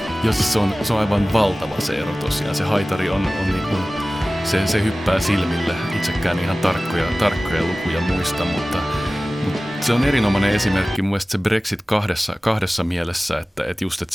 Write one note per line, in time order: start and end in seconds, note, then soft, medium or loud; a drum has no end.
0.00 0.32 E3 medium
0.00 0.33 B3 medium
0.08 0.31 E2 medium
0.08 0.30 B2 medium
0.08 0.31 E3 medium
0.08 0.32 E4 medium
0.08 0.32 B4 medium
0.29 1.13 D2 medium
0.29 0.79 D3 loud
0.29 0.80 A3 medium
0.29 0.80 D4 loud
0.29 0.78 F#4 loud
0.29 kick loud
0.29 open hi-hat medium
0.57 1.79 F#3 medium
0.80 1.05 D3 medium
0.80 1.05 A3 medium
0.80 1.06 D4 loud
0.80 snare loud
0.80 open hi-hat soft
1.05 1.28 D3 medium
1.05 1.29 A3 medium
1.05 1.29 D4 medium
1.18 1.29 D2 medium
1.18 kick medium
1.29 1.53 D2 medium
1.29 1.78 D3 loud
1.29 1.79 A3 loud
1.29 1.79 D4 loud
1.29 kick loud
1.29 open hi-hat medium
1.53 2.26 D3 medium
1.53 2.23 D3 medium
1.78 2.01 D3 medium
1.78 2.02 A3 medium
1.78 2.03 D4 medium
1.78 snare loud
1.78 open hi-hat soft
2.02 2.25 D3 medium
2.02 2.25 A3 medium
2.02 2.26 D4 medium
2.26 2.75 D3 medium
2.26 3.08 D3 medium
2.26 2.75 A3 loud
2.26 2.76 D4 loud
2.26 kick loud
2.26 open hi-hat medium
2.51 3.73 F#3 medium
2.76 2.99 D3 medium
2.76 3.00 A3 medium
2.76 3.00 D4 loud
2.76 snare loud
2.76 open hi-hat medium
3.00 3.23 D3 medium
3.00 3.23 A3 medium
3.00 3.24 D4 medium
3.12 3.24 C#2 medium
3.12 kick medium
3.24 3.47 D2 loud
3.24 3.72 D3 loud
3.24 3.73 A3 loud
3.24 3.73 D4 loud
3.24 3.49 A5 loud
3.24 kick medium
3.24 open hi-hat medium
3.49 3.71 A1 medium
3.49 4.22 D3 medium
3.49 3.62 E5 medium
3.49 kick medium
3.64 3.74 D5 medium
3.73 3.96 D3 medium
3.73 3.96 A3 medium
3.73 3.97 D4 medium
3.73 3.87 B4 medium
3.73 snare loud
3.73 open hi-hat medium
3.90 4.02 D5 medium
3.97 4.19 D2 medium
3.97 4.20 D3 medium
3.97 4.20 A3 medium
3.97 4.20 D4 medium
4.02 4.23 B4 medium
4.21 4.69 E2 medium
4.21 5.02 E2 medium
4.21 4.69 B2 medium
4.21 4.70 E3 medium
4.21 kick loud
4.21 open hi-hat medium
4.27 4.71 E4 loud
4.69 4.93 E2 medium
4.69 4.93 B2 medium
4.69 4.94 E3 medium
4.69 snare loud
4.69 open hi-hat medium
4.94 5.17 E2 medium
4.94 5.17 B2 medium
4.94 5.18 E3 medium
5.06 5.18 E2 medium
5.06 kick medium
5.18 5.66 E2 medium
5.18 5.41 E2 medium
5.18 5.66 B2 loud
5.18 5.67 E3 loud
5.18 kick medium
5.18 open hi-hat medium
5.25 5.33 D5 loud
5.34 5.44 E5 medium
5.42 6.11 E3 medium
5.51 5.59 G5 medium
5.60 5.68 B5 loud
5.67 5.88 E2 medium
5.67 5.89 B2 medium
5.67 5.90 E3 medium
5.67 5.91 D6 loud
5.67 snare loud
5.67 open hi-hat medium
5.89 6.14 E2 medium
5.89 6.14 B2 medium
5.89 6.15 E3 medium
5.89 6.15 B5 medium
6.15 6.63 E2 medium
6.15 6.64 B2 medium
6.15 6.96 E3 medium
6.15 6.64 E3 medium
6.15 kick loud
6.15 open hi-hat medium
6.64 6.86 E2 medium
6.64 6.87 B2 medium
6.64 6.88 E3 loud
6.64 6.76 D5 loud
6.64 snare loud
6.64 open hi-hat medium
6.77 6.88 E5 medium
6.87 7.11 E2 medium
6.87 7.12 B2 medium
6.87 7.12 E3 medium
6.87 7.00 G5 medium
7.00 7.12 C#2 medium
7.00 7.94 B5 loud
7.00 kick medium
7.12 7.59 E2 medium
7.12 7.35 E2 loud
7.12 7.60 B2 loud
7.12 7.60 E3 loud
7.12 kick loud
7.12 open hi-hat medium
7.36 7.59 B1 medium
7.36 kick medium
7.60 7.83 E2 medium
7.60 7.83 B2 medium
7.60 7.84 E3 medium
7.60 snare loud
7.60 open hi-hat medium
7.84 8.07 E2 medium
7.84 8.08 E2 loud
7.84 8.07 B2 medium
7.84 8.07 E3 medium
7.97 8.09 A5 medium
8.08 8.90 D2 loud
8.08 8.57 D3 medium
8.08 8.57 A3 medium
8.08 8.58 D4 loud
8.08 8.21 E5 medium
8.08 kick loud
8.08 open hi-hat medium
8.23 8.34 D5 medium
8.34 8.57 E5 loud
8.57 8.80 D3 loud
8.57 8.81 A3 medium
8.57 8.82 D4 loud
8.57 9.05 D5 medium
8.57 snare loud
8.57 open hi-hat medium
8.81 9.05 D3 medium
8.81 9.05 A3 loud
8.81 9.05 D4 medium
8.94 9.05 D2 medium
8.94 kick medium
9.06 9.28 D2 loud
9.06 9.53 D3 loud
9.06 9.54 A3 loud
9.06 9.54 D4 loud
9.06 kick loud
9.06 open hi-hat medium
9.30 9.98 D3 medium
9.54 9.76 D3 medium
9.54 9.76 A3 medium
9.54 9.77 D4 loud
9.54 snare loud
9.54 open hi-hat medium
9.77 10.00 D3 medium
9.77 10.00 A3 medium
9.77 10.01 D4 loud
9.87 10.02 D6 loud
10.01 10.83 B1 medium
10.01 10.49 B2 medium
10.01 10.50 F#3 loud
10.01 10.50 B3 loud
10.01 kick loud
10.01 open hi-hat medium
10.06 10.18 B5 loud
10.18 10.35 D6 loud
10.35 10.50 B5 loud
10.50 10.74 B2 medium
10.50 10.74 F#3 loud
10.50 10.75 B3 loud
10.50 10.66 A#5 medium
10.50 snare loud
10.50 open hi-hat medium
10.67 10.82 A5 medium
10.75 10.96 B2 medium
10.75 10.96 F#3 medium
10.75 10.96 B3 loud
10.85 10.96 G#1 medium
10.85 10.96 G5 medium
10.85 kick medium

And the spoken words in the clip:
Joo, siis se on, se on aivan valtava se ero tosiaan. Se haitari on, on niin kuin se, se hyppää silmille. Itsekään ihan tarkkoja, tarkkoja lukuja muista, mutta, mutta se on erinomainen esimerkki mun se Brexit kahdessa, kahdessa mielessä, että, että just että